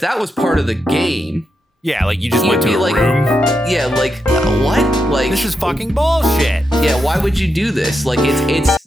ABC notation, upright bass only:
X:1
M:3/4
L:1/8
Q:"Swing" 1/4=123
K:Bb
V:1 name="Upright bass" clef=bass
z2 F,,3 z | z2 F,,3 z | B,,,6 | _A,,,4- (3A,,, E,, C,, |
_D,,4- D,, C,, | D,,4- D,, z |]